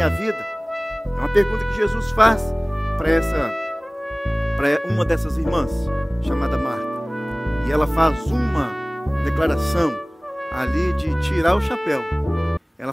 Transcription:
Already playing: analog synth bass E2, grand piano D4 F4 G#4 B4, muted trumpet E5
0.67 muted trumpet E5
0.90 analog synth bass F1
1.05 analog synth bass F1, muted trumpet B4
1.86 analog synth bass E1
2.24 analog synth bass E1, grand piano D4 F#4 G#4 D5
2.65 analog synth bass G#1, muted trumpet D5
3.03 analog synth bass A1, grand piano E4 G4 B4, muted trumpet E5
3.09 grand piano C#5
3.81 muted trumpet C5
3.87 muted trumpet C#5
4.10 analog synth bass A1
4.25 analog synth bass A1
4.90 analog synth bass A2
5.05 analog synth bass A1
5.30 analog synth bass B1
5.45 analog synth bass F#1, grand piano D4 E4 A#4 C#5
5.71 analog synth bass A#1
5.86 analog synth bass G1, muted trumpet C#5
6.10 analog synth bass A#1
6.24 analog synth bass B1, analog synth pad B2 A3 D4 E4, grand piano C#4 E4, muted trumpet D5
6.28 grand piano D4 A4 B4
7.07 muted trumpet B4
7.30 analog synth bass A1
7.46 analog synth bass A1
7.88 muted trumpet A4
8.26 analog synth bass C#2, muted trumpet F#4
9.06 analog synth bass C#2, muted trumpet C#5
9.45 analog synth bass D2, grand piano E4 F#4 A4, muted trumpet D5
9.51 grand piano B4
10.22 muted trumpet D5
10.28 muted trumpet C#5
10.51 analog synth bass C#2
10.67 analog synth bass C#2
11.07 analog synth bass D2, muted trumpet B4
11.48 analog synth bass C#2, muted trumpet A4
12.11 analog synth bass D2
12.24 analog synth bass E2, grand piano D4 F4 G#4, muted trumpet D5
12.30 grand piano A4
12.37 grand piano B4

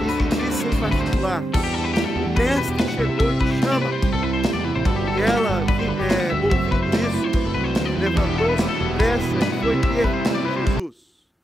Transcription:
Already playing: picked electric bass D2, overdriven electric guitar D3, clean electric guitar D3 G3 A4
0.08 overdriven electric guitar A3 C4 F#4, clean electric guitar B4, closed hi-hat
0.20 clean electric guitar C5, kick
0.28 overdriven electric guitar D3 A3 C4 F#4, clean electric guitar G3, snare, closed hi-hat
0.40 clean electric guitar D5
0.48 overdriven electric guitar A3 C4 F#4, clean electric guitar C4 B4, closed hi-hat
0.60 clean electric guitar C5
0.70 clean electric guitar A2, overdriven electric guitar D3 A3 C4 F#4, kick, closed hi-hat
0.80 picked electric bass D2, clean electric guitar A4
0.91 overdriven electric guitar A3 C4 F#4, clean electric guitar C4 B4, kick, closed hi-hat
1.01 clean electric guitar C5
1.05 snare
1.13 kick, crash
1.53 picked electric bass E2, clean electric guitar E3 G3 D4 F#4 G4 A4, kick, crash
1.63 clean electric guitar G4
1.74 clean electric guitar F#4 A4
1.84 clean electric guitar B4
1.94 clean electric guitar G3 D4 G4, snare, crash
2.04 clean electric guitar A4
2.15 picked electric bass E2, clean electric guitar F#4
2.26 picked electric bass E2
2.36 clean electric guitar G4 B4, kick, crash
2.47 clean electric guitar C5
2.57 clean electric guitar B2 B4
2.67 picked electric bass E2, clean electric guitar G4
2.78 clean electric guitar C4 B4, snare, crash
2.88 clean electric guitar D4 F#5
2.98 picked electric bass C2, clean electric guitar C3 E4 E5
3.09 picked electric bass C3
3.19 picked electric bass C3, clean electric guitar G4 E5, kick, crash
3.40 clean electric guitar G3 E4 B4, kick
3.50 clean electric guitar C5
3.62 clean electric guitar G4, snare, crash
3.72 clean electric guitar D5
3.81 clean electric guitar B4 C5
3.92 clean electric guitar C5
4.02 clean electric guitar G3, kick, crash
4.13 picked electric bass C2, clean electric guitar A4
4.22 clean electric guitar E4 B4
4.33 clean electric guitar C5
4.43 clean electric guitar G4, snare, crash
4.53 picked electric bass E2, clean electric guitar D5
4.63 clean electric guitar C3 E4 B4
4.75 picked electric bass A1, clean electric guitar C5
4.85 picked electric bass G1, clean electric guitar G2 G3 D4 F#4 A4 B4, kick, crash
4.96 clean electric guitar G4
5.05 clean electric guitar F#4 A4
5.17 clean electric guitar B4
5.26 clean electric guitar G3 D4 G4, snare, crash
5.37 clean electric guitar A4
5.48 picked electric bass G1, clean electric guitar F#4
5.59 picked electric bass G1
5.68 clean electric guitar B4 D5, kick, crash
5.79 clean electric guitar C5
5.88 clean electric guitar D3 B4
5.99 picked electric bass G1, clean electric guitar G4
6.09 clean electric guitar C4 B4, snare, crash
6.20 clean electric guitar D4 F#5
6.30 picked electric bass D2, clean electric guitar F#4 E5
6.43 picked electric bass G1
6.50 picked electric bass F#1, clean electric guitar F#3 C4 E5, kick, crash
6.71 clean electric guitar E4 B4, kick
6.83 clean electric guitar C5
6.91 clean electric guitar A3 C4, snare, crash
7.04 clean electric guitar D5
7.13 clean electric guitar E4 B4
7.24 clean electric guitar C5
7.33 clean electric guitar B4, kick, crash
7.45 picked electric bass F#1, clean electric guitar A4
7.54 picked electric bass C2, clean electric guitar F#3 B4
7.64 clean electric guitar C5
7.74 picked electric bass D2, clean electric guitar C4, snare, crash
7.85 clean electric guitar D5
7.95 picked electric bass E2, clean electric guitar E4 B4
8.06 clean electric guitar C5
8.14 picked electric bass E1, clean electric guitar E3 D4 A4, overdriven electric guitar E3 G3 B3, kick, crash
8.19 overdriven electric guitar E4
8.28 clean electric guitar G4
8.36 overdriven electric guitar G3 B3 E4, clean electric guitar F#4 A4
8.49 clean electric guitar B4
8.56 overdriven electric guitar E3 G3 B3 E4, clean electric guitar G3 C4 G4, snare, crash
8.68 clean electric guitar D4 A4
8.78 picked electric bass E1, overdriven electric guitar G3 B3 E4, clean electric guitar F#4
8.90 picked electric bass E1
8.99 overdriven electric guitar E3 G3 B3 E4, clean electric guitar G4 B4, kick, crash
9.10 clean electric guitar C5
9.18 clean electric guitar B2 B4, overdriven electric guitar G3 B3 E4
9.31 picked electric bass G2, clean electric guitar G4
9.41 overdriven electric guitar E3 G3 B3 E4, clean electric guitar D4 B4, snare, crash
9.52 clean electric guitar F#5
9.62 picked electric bass C2, clean electric guitar C3 E4 E5, overdriven electric guitar C3 G3 C4 E4
9.73 picked electric bass C3
9.82 overdriven electric guitar C3 G3 C4 E4, picked electric bass C3, clean electric guitar G4 E5, kick, crash
10.03 clean electric guitar G3 E4 B4, overdriven electric guitar G3 C4 E4, kick
10.14 clean electric guitar C5
10.24 overdriven electric guitar C3 G3 C4 E4, clean electric guitar G4, snare, crash
10.35 clean electric guitar D5
10.45 overdriven electric guitar G3 C4 E4, clean electric guitar B4 C5
10.57 clean electric guitar C5
10.65 overdriven electric guitar C3 G3 C4 E4, clean electric guitar G3, kick, crash
10.76 clean electric guitar A4

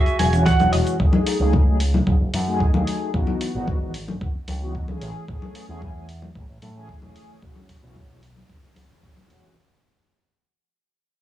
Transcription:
Already playing: clean electric guitar F#4 G#4 E5
0.06 muted picked electric bass stroke, closed hi-hat, shaker
0.19 picked electric bass E1, clean electric guitar G#5, open hi-hat, high conga
0.32 analog polysynth E3 G#3 C#4 F#4, closed hi-hat, shaker
0.46 clean electric guitar F#5, kick, snare, closed hi-hat, shaker
0.59 picked electric bass E1, analog polysynth E3 G#3 C#4 F#4, closed hi-hat, high conga, shaker
0.72 picked electric bass E1, clean electric guitar D#5, muted clean electric guitar stroke, open hi-hat
0.87 closed hi-hat, shaker
0.99 picked electric bass F#1, analog polysynth F#3 A3 D#4 G#4, kick
1.13 high conga
1.27 open hi-hat
1.40 picked electric bass C#2, analog polysynth F#3 A3 D#4 G#4
1.53 kick, high conga
1.67 analog polysynth F#3 A3 D#4 G#4
1.80 open hi-hat
1.94 high conga, low conga
2.06 picked electric bass F#1, analog polysynth F#3 A3 D#4 G#4, kick
2.21 picked electric bass F#1
2.34 picked electric bass F#2, open hi-hat, high conga
2.47 analog polysynth F#3 A3 D#4 G#4
2.60 kick
2.74 picked electric bass D#2, analog polysynth F#3 A3 D#4 G#4, high conga
2.87 open hi-hat
3.14 picked electric bass C#2, analog polysynth E3 B3 D#4 F#4, kick
3.27 high conga
3.41 open hi-hat
3.54 picked electric bass G#1, analog polysynth E3 B3 D#4 F#4
3.67 kick, high conga
3.80 analog polysynth E3 B3 D#4 F#4
3.94 open hi-hat
4.08 high conga, low conga
4.21 analog polysynth E3 B3 D#4 F#4, kick
4.35 muted picked electric bass stroke
4.48 picked electric bass C#2, open hi-hat, high conga
4.61 analog polysynth E3 B3 D#4 F#4
4.75 kick
4.88 picked electric bass C#2, analog polysynth E3 A3 C#4 G#4, high conga
5.01 picked electric bass A1, open hi-hat
5.28 picked electric bass A1, analog polysynth A3 C#4 G#4, kick
5.42 high conga
5.55 open hi-hat
5.68 picked electric bass E2, analog polysynth E3 A3 C#4 G#4
5.82 kick, high conga
5.95 analog polysynth E3 A3 C#4 G#4
6.09 open hi-hat
6.22 high conga, low conga
6.35 picked electric bass A1, analog polysynth E3 A3 C#4 G#4, kick
6.49 picked electric bass A1
6.62 picked electric bass A2, open hi-hat, high conga
6.75 analog polysynth E3 A3 C#4 G#4
6.89 kick
7.02 picked electric bass E1, analog polysynth E3 A3 C#4 G#4, high conga
7.16 open hi-hat
7.42 picked electric bass E1, analog polysynth E3 G#3 F#4, kick
7.55 high conga
7.69 kick, open hi-hat
7.82 picked electric bass B1, analog polysynth E3 G#3 C#4 F#4
7.96 kick, high conga
8.09 analog polysynth E3 G#3 C#4 F#4
8.23 open hi-hat
8.36 high conga, low conga
8.49 analog polysynth E3 G#3 C#4 F#4, kick
8.63 muted picked electric bass stroke
8.76 picked electric bass C#2, open hi-hat, high conga
8.90 analog polysynth E3 G#3 C#4 B4
9.03 kick
9.16 analog polysynth E3 C#4 F#4, high conga
9.29 picked electric bass E1, analog polysynth E3 G#3 C#4 F#4, open hi-hat

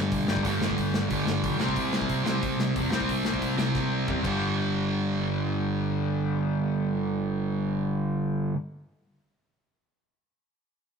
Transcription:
Already playing: distorted electric guitar G2 D3 G3
0.12 picked electric bass B1, kick, open hi-hat
0.27 picked electric bass G1, distorted electric guitar D3 G3, snare
0.31 distorted electric guitar G2
0.36 kick
0.45 picked electric bass G1, distorted electric guitar G2 D3 G3, kick, open hi-hat
0.61 picked electric bass G1, snare
0.70 kick
0.78 picked electric bass G1, kick, open hi-hat
0.92 picked electric bass G1, snare
1.08 picked electric bass G1, distorted electric guitar G2 D3 G3, kick, open hi-hat
1.26 picked electric bass G1, snare
1.43 picked electric bass B1, kick, open hi-hat
1.59 picked electric bass C2, distorted electric guitar C3 G3, snare
1.63 distorted electric guitar C4
1.69 kick
1.76 picked electric bass C2, kick, open hi-hat
1.93 picked electric bass C2, snare
2.02 kick
2.09 picked electric bass C2, kick, open hi-hat
2.24 picked electric bass C2, distorted electric guitar C3 G3 C4, snare
2.43 picked electric bass C2, kick, open hi-hat
2.58 picked electric bass C2, snare
2.75 picked electric bass E2, distorted electric guitar C3 G3, kick, open hi-hat
2.79 distorted electric guitar C4
2.91 picked electric bass C2, distorted electric guitar C3 G3, snare
2.95 distorted electric guitar C4
3.01 kick
3.09 picked electric bass C2, kick, open hi-hat
3.24 picked electric bass C2, snare
3.34 kick
3.42 picked electric bass C2, kick, open hi-hat
3.57 picked electric bass C2, distorted electric guitar C3 G3 C4, snare
3.75 picked electric bass C2, kick, snare
3.91 picked electric bass C2
4.07 picked electric bass E2, distorted electric guitar C3 G3 C4, kick, mid tom
4.24 picked electric bass G1, distorted electric guitar G2 D3, kick, crash
4.28 distorted electric guitar G3

